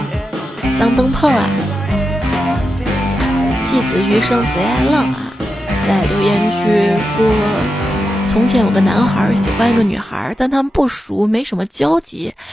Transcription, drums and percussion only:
0, 0, Header, 1, 2, 480
1, 0, Start_track
1, 0, Tempo, 634921
1, 1677, Time_signature, 4, 2, 24, 8
1, 8534, End_track
2, 0, Start_track
2, 0, Title_t, "Drums"
2, 2, Note_on_c, 9, 49, 62
2, 78, Note_off_c, 9, 49, 0
2, 246, Note_on_c, 9, 49, 83
2, 249, Note_on_c, 9, 38, 112
2, 322, Note_off_c, 9, 49, 0
2, 325, Note_off_c, 9, 38, 0
2, 481, Note_on_c, 9, 36, 100
2, 484, Note_on_c, 9, 49, 53
2, 557, Note_off_c, 9, 36, 0
2, 560, Note_off_c, 9, 49, 0
2, 723, Note_on_c, 9, 36, 95
2, 723, Note_on_c, 9, 49, 84
2, 798, Note_off_c, 9, 36, 0
2, 799, Note_off_c, 9, 49, 0
2, 958, Note_on_c, 9, 49, 56
2, 1034, Note_off_c, 9, 49, 0
2, 1193, Note_on_c, 9, 49, 77
2, 1196, Note_on_c, 9, 38, 115
2, 1268, Note_off_c, 9, 49, 0
2, 1271, Note_off_c, 9, 38, 0
2, 1440, Note_on_c, 9, 49, 59
2, 1515, Note_off_c, 9, 49, 0
2, 1676, Note_on_c, 9, 49, 78
2, 1682, Note_on_c, 9, 36, 97
2, 1752, Note_off_c, 9, 49, 0
2, 1758, Note_off_c, 9, 36, 0
2, 1921, Note_on_c, 9, 49, 58
2, 1997, Note_off_c, 9, 49, 0
2, 2159, Note_on_c, 9, 49, 79
2, 2162, Note_on_c, 9, 38, 112
2, 2235, Note_off_c, 9, 49, 0
2, 2238, Note_off_c, 9, 38, 0
2, 2405, Note_on_c, 9, 36, 97
2, 2411, Note_on_c, 9, 49, 58
2, 2481, Note_off_c, 9, 36, 0
2, 2487, Note_off_c, 9, 49, 0
2, 2638, Note_on_c, 9, 49, 83
2, 2642, Note_on_c, 9, 36, 109
2, 2714, Note_off_c, 9, 49, 0
2, 2718, Note_off_c, 9, 36, 0
2, 2875, Note_on_c, 9, 49, 63
2, 2951, Note_off_c, 9, 49, 0
2, 3119, Note_on_c, 9, 49, 86
2, 3122, Note_on_c, 9, 38, 116
2, 3195, Note_off_c, 9, 49, 0
2, 3198, Note_off_c, 9, 38, 0
2, 3356, Note_on_c, 9, 49, 66
2, 3360, Note_on_c, 9, 36, 111
2, 3431, Note_off_c, 9, 49, 0
2, 3435, Note_off_c, 9, 36, 0
2, 3600, Note_on_c, 9, 36, 102
2, 3601, Note_on_c, 9, 49, 87
2, 3675, Note_off_c, 9, 36, 0
2, 3676, Note_off_c, 9, 49, 0
2, 3843, Note_on_c, 9, 49, 61
2, 3919, Note_off_c, 9, 49, 0
2, 4081, Note_on_c, 9, 49, 82
2, 4084, Note_on_c, 9, 38, 118
2, 4156, Note_off_c, 9, 49, 0
2, 4159, Note_off_c, 9, 38, 0
2, 4318, Note_on_c, 9, 36, 100
2, 4320, Note_on_c, 9, 49, 61
2, 4393, Note_off_c, 9, 36, 0
2, 4395, Note_off_c, 9, 49, 0
2, 4553, Note_on_c, 9, 49, 82
2, 4555, Note_on_c, 9, 36, 105
2, 4629, Note_off_c, 9, 49, 0
2, 4631, Note_off_c, 9, 36, 0
2, 4796, Note_on_c, 9, 49, 58
2, 4871, Note_off_c, 9, 49, 0
2, 5038, Note_on_c, 9, 48, 66
2, 5113, Note_off_c, 9, 48, 0
2, 5281, Note_on_c, 9, 38, 95
2, 5357, Note_off_c, 9, 38, 0
2, 5397, Note_on_c, 9, 43, 96
2, 5472, Note_off_c, 9, 43, 0
2, 5512, Note_on_c, 9, 36, 111
2, 5512, Note_on_c, 9, 57, 89
2, 5587, Note_off_c, 9, 36, 0
2, 5587, Note_off_c, 9, 57, 0
2, 5754, Note_on_c, 9, 36, 62
2, 5757, Note_on_c, 9, 57, 42
2, 5829, Note_off_c, 9, 36, 0
2, 5833, Note_off_c, 9, 57, 0
2, 5871, Note_on_c, 9, 49, 44
2, 5947, Note_off_c, 9, 49, 0
2, 5994, Note_on_c, 9, 36, 66
2, 5995, Note_on_c, 9, 57, 46
2, 6069, Note_off_c, 9, 36, 0
2, 6070, Note_off_c, 9, 57, 0
2, 6110, Note_on_c, 9, 49, 52
2, 6186, Note_off_c, 9, 49, 0
2, 6229, Note_on_c, 9, 57, 48
2, 6231, Note_on_c, 9, 36, 63
2, 6304, Note_off_c, 9, 57, 0
2, 6307, Note_off_c, 9, 36, 0
2, 6351, Note_on_c, 9, 49, 53
2, 6427, Note_off_c, 9, 49, 0
2, 6473, Note_on_c, 9, 36, 66
2, 6478, Note_on_c, 9, 57, 56
2, 6549, Note_off_c, 9, 36, 0
2, 6553, Note_off_c, 9, 57, 0
2, 6597, Note_on_c, 9, 38, 96
2, 6673, Note_off_c, 9, 38, 0
2, 6713, Note_on_c, 9, 48, 88
2, 6789, Note_off_c, 9, 48, 0
2, 6832, Note_on_c, 9, 47, 100
2, 6908, Note_off_c, 9, 47, 0
2, 6958, Note_on_c, 9, 45, 105
2, 7034, Note_off_c, 9, 45, 0
2, 7079, Note_on_c, 9, 43, 98
2, 7149, Note_on_c, 9, 36, 108
2, 7152, Note_on_c, 9, 57, 99
2, 7155, Note_off_c, 9, 43, 0
2, 7155, Note_on_c, 9, 38, 97
2, 7225, Note_off_c, 9, 36, 0
2, 7228, Note_off_c, 9, 57, 0
2, 7231, Note_off_c, 9, 38, 0
2, 8534, End_track
0, 0, End_of_file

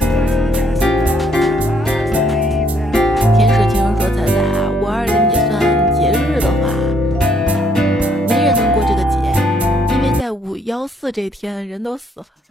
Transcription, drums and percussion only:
0, 0, Header, 1, 2, 480
1, 0, Start_track
1, 0, Key_signature, 0, "major"
1, 0, Tempo, 533808
1, 1, Time_signature, 4, 2, 24, 8
1, 9175, End_track
2, 0, Start_track
2, 0, Title_t, "Drums"
2, 8, Note_on_c, 9, 82, 61
2, 98, Note_off_c, 9, 82, 0
2, 246, Note_on_c, 9, 82, 27
2, 336, Note_off_c, 9, 82, 0
2, 486, Note_on_c, 9, 82, 50
2, 576, Note_off_c, 9, 82, 0
2, 722, Note_on_c, 9, 82, 55
2, 812, Note_off_c, 9, 82, 0
2, 960, Note_on_c, 9, 82, 64
2, 1050, Note_off_c, 9, 82, 0
2, 1210, Note_on_c, 9, 82, 26
2, 1300, Note_off_c, 9, 82, 0
2, 1448, Note_on_c, 9, 82, 51
2, 1538, Note_off_c, 9, 82, 0
2, 1685, Note_on_c, 9, 82, 59
2, 1775, Note_off_c, 9, 82, 0
2, 1925, Note_on_c, 9, 82, 62
2, 2015, Note_off_c, 9, 82, 0
2, 2175, Note_on_c, 9, 82, 25
2, 2265, Note_off_c, 9, 82, 0
2, 2412, Note_on_c, 9, 82, 52
2, 2502, Note_off_c, 9, 82, 0
2, 2652, Note_on_c, 9, 82, 55
2, 2742, Note_off_c, 9, 82, 0
2, 2885, Note_on_c, 9, 82, 67
2, 2975, Note_off_c, 9, 82, 0
2, 3124, Note_on_c, 9, 82, 25
2, 3214, Note_off_c, 9, 82, 0
2, 3369, Note_on_c, 9, 82, 52
2, 3459, Note_off_c, 9, 82, 0
2, 3598, Note_on_c, 9, 82, 61
2, 3688, Note_off_c, 9, 82, 0
2, 3842, Note_on_c, 9, 82, 61
2, 3932, Note_off_c, 9, 82, 0
2, 4079, Note_on_c, 9, 82, 26
2, 4169, Note_off_c, 9, 82, 0
2, 4563, Note_on_c, 9, 82, 59
2, 4653, Note_off_c, 9, 82, 0
2, 4801, Note_on_c, 9, 82, 60
2, 4891, Note_off_c, 9, 82, 0
2, 5040, Note_on_c, 9, 82, 25
2, 5130, Note_off_c, 9, 82, 0
2, 5517, Note_on_c, 9, 82, 56
2, 5607, Note_off_c, 9, 82, 0
2, 5756, Note_on_c, 9, 82, 60
2, 5846, Note_off_c, 9, 82, 0
2, 6009, Note_on_c, 9, 82, 26
2, 6099, Note_off_c, 9, 82, 0
2, 6487, Note_on_c, 9, 82, 61
2, 6577, Note_off_c, 9, 82, 0
2, 6728, Note_on_c, 9, 82, 62
2, 6818, Note_off_c, 9, 82, 0
2, 6973, Note_on_c, 9, 82, 26
2, 7063, Note_off_c, 9, 82, 0
2, 7210, Note_on_c, 9, 82, 54
2, 7300, Note_off_c, 9, 82, 0
2, 7447, Note_on_c, 9, 82, 59
2, 7537, Note_off_c, 9, 82, 0
2, 7687, Note_on_c, 9, 82, 62
2, 7777, Note_off_c, 9, 82, 0
2, 7927, Note_on_c, 9, 82, 26
2, 8017, Note_off_c, 9, 82, 0
2, 8399, Note_on_c, 9, 82, 58
2, 8489, Note_off_c, 9, 82, 0
2, 8636, Note_on_c, 9, 82, 63
2, 8726, Note_off_c, 9, 82, 0
2, 8881, Note_on_c, 9, 82, 25
2, 8971, Note_off_c, 9, 82, 0
2, 9117, Note_on_c, 9, 82, 49
2, 9175, Note_off_c, 9, 82, 0
2, 9175, End_track
0, 0, End_of_file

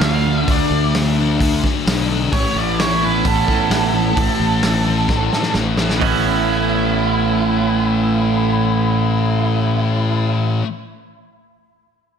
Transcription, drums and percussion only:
0, 0, Header, 1, 2, 480
1, 0, Start_track
1, 0, Key_signature, 3, "major"
1, 0, Tempo, 461538
1, 492, Time_signature, 4, 2, 24, 8
1, 12674, End_track
2, 0, Start_track
2, 0, Title_t, "Drums"
2, 11, Note_on_c, 9, 46, 50
2, 16, Note_on_c, 9, 38, 106
2, 115, Note_off_c, 9, 46, 0
2, 120, Note_off_c, 9, 38, 0
2, 496, Note_on_c, 9, 46, 52
2, 499, Note_on_c, 9, 36, 110
2, 600, Note_off_c, 9, 46, 0
2, 603, Note_off_c, 9, 36, 0
2, 982, Note_on_c, 9, 46, 48
2, 987, Note_on_c, 9, 38, 87
2, 1086, Note_off_c, 9, 46, 0
2, 1091, Note_off_c, 9, 38, 0
2, 1461, Note_on_c, 9, 36, 90
2, 1466, Note_on_c, 9, 46, 59
2, 1565, Note_off_c, 9, 36, 0
2, 1570, Note_off_c, 9, 46, 0
2, 1703, Note_on_c, 9, 36, 77
2, 1710, Note_on_c, 9, 38, 30
2, 1807, Note_off_c, 9, 36, 0
2, 1814, Note_off_c, 9, 38, 0
2, 1946, Note_on_c, 9, 46, 52
2, 1951, Note_on_c, 9, 38, 107
2, 2050, Note_off_c, 9, 46, 0
2, 2055, Note_off_c, 9, 38, 0
2, 2419, Note_on_c, 9, 46, 57
2, 2420, Note_on_c, 9, 36, 104
2, 2523, Note_off_c, 9, 46, 0
2, 2524, Note_off_c, 9, 36, 0
2, 2905, Note_on_c, 9, 46, 47
2, 2910, Note_on_c, 9, 38, 92
2, 3009, Note_off_c, 9, 46, 0
2, 3014, Note_off_c, 9, 38, 0
2, 3377, Note_on_c, 9, 46, 55
2, 3381, Note_on_c, 9, 36, 89
2, 3481, Note_off_c, 9, 46, 0
2, 3485, Note_off_c, 9, 36, 0
2, 3622, Note_on_c, 9, 36, 77
2, 3629, Note_on_c, 9, 38, 29
2, 3726, Note_off_c, 9, 36, 0
2, 3733, Note_off_c, 9, 38, 0
2, 3856, Note_on_c, 9, 46, 52
2, 3862, Note_on_c, 9, 38, 108
2, 3960, Note_off_c, 9, 46, 0
2, 3966, Note_off_c, 9, 38, 0
2, 4338, Note_on_c, 9, 36, 107
2, 4341, Note_on_c, 9, 46, 51
2, 4442, Note_off_c, 9, 36, 0
2, 4445, Note_off_c, 9, 46, 0
2, 4810, Note_on_c, 9, 46, 49
2, 4816, Note_on_c, 9, 38, 88
2, 4914, Note_off_c, 9, 46, 0
2, 4920, Note_off_c, 9, 38, 0
2, 5293, Note_on_c, 9, 36, 83
2, 5294, Note_on_c, 9, 38, 58
2, 5397, Note_off_c, 9, 36, 0
2, 5398, Note_off_c, 9, 38, 0
2, 5540, Note_on_c, 9, 38, 65
2, 5643, Note_off_c, 9, 38, 0
2, 5643, Note_on_c, 9, 38, 55
2, 5747, Note_off_c, 9, 38, 0
2, 5763, Note_on_c, 9, 38, 77
2, 5867, Note_off_c, 9, 38, 0
2, 6005, Note_on_c, 9, 38, 86
2, 6109, Note_off_c, 9, 38, 0
2, 6132, Note_on_c, 9, 38, 83
2, 6236, Note_off_c, 9, 38, 0
2, 6255, Note_on_c, 9, 36, 96
2, 6258, Note_on_c, 9, 43, 100
2, 6258, Note_on_c, 9, 46, 79
2, 6359, Note_off_c, 9, 36, 0
2, 6362, Note_off_c, 9, 43, 0
2, 6362, Note_off_c, 9, 46, 0
2, 12674, End_track
0, 0, End_of_file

